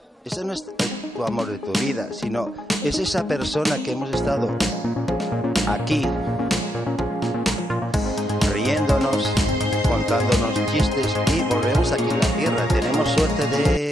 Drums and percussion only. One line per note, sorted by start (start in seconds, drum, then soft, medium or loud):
0.32 kick loud
0.80 kick loud
0.80 snare loud
1.27 kick loud
1.39 snare soft
1.75 kick loud
1.75 snare loud
2.23 kick loud
2.70 kick loud
2.70 snare loud
3.18 kick loud
3.42 snare soft
3.65 kick loud
3.65 snare loud
4.13 kick loud
4.60 kick loud
4.60 snare loud
5.08 kick loud
5.20 snare soft
5.56 kick loud
5.56 snare loud
6.03 kick loud
6.51 kick loud
6.51 snare loud
6.99 kick loud
7.22 snare soft
7.46 kick loud
7.46 snare loud
7.58 kick medium
7.94 kick loud
7.94 closed hi-hat medium
7.94 crash medium
8.18 closed hi-hat medium
8.29 closed hi-hat medium
8.41 kick loud
8.41 snare loud
8.41 closed hi-hat medium
8.65 closed hi-hat medium
8.77 closed hi-hat medium
8.89 kick loud
8.89 closed hi-hat medium
9.01 snare soft
9.01 closed hi-hat soft
9.13 closed hi-hat medium
9.25 closed hi-hat medium
9.37 kick loud
9.37 snare loud
9.37 closed hi-hat medium
9.49 closed hi-hat soft
9.61 closed hi-hat medium
9.73 closed hi-hat medium
9.84 kick loud
9.84 closed hi-hat medium
10.08 closed hi-hat medium
10.20 closed hi-hat medium
10.32 kick loud
10.32 snare loud
10.32 closed hi-hat medium
10.56 closed hi-hat medium
10.68 closed hi-hat medium
10.80 kick loud
10.80 closed hi-hat medium
10.91 closed hi-hat soft
11.03 closed hi-hat medium
11.15 closed hi-hat soft
11.27 kick loud
11.27 snare loud
11.27 closed hi-hat medium
11.39 closed hi-hat soft
11.51 closed hi-hat medium
11.63 closed hi-hat medium
11.75 kick loud
11.75 closed hi-hat medium
11.98 closed hi-hat medium
12.10 closed hi-hat medium
12.22 kick loud
12.22 snare loud
12.22 closed hi-hat medium
12.46 closed hi-hat medium
12.58 closed hi-hat medium
12.70 kick loud
12.70 closed hi-hat medium
12.82 snare soft
12.82 closed hi-hat soft
12.94 closed hi-hat medium
13.06 closed hi-hat soft
13.18 kick loud
13.18 snare loud
13.18 closed hi-hat medium
13.30 closed hi-hat soft
13.42 closed hi-hat medium
13.53 closed hi-hat soft
13.65 kick loud
13.65 closed hi-hat medium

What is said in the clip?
ese no es tu amor de tu vida, sino es esa persona que hemos estado aquí riéndonos, contándonos chistes y volvemos aquí a la tierra. Tenemos suerte de